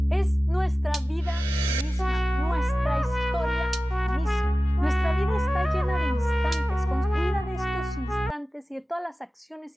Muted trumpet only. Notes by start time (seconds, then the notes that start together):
1.99 F#4
2.51 B4
2.69 C#5
2.86 D#5
3.04 B4
3.38 A#4
3.91 F#4
4.08 F#4
4.26 G#4
4.78 F#4
5.30 B4
5.48 C#5
5.65 D#5
5.83 B4
6.17 A#4
6.70 F#4
6.87 F#4
7.05 G#4
7.57 F#4
8.09 G#4
8.27 A#4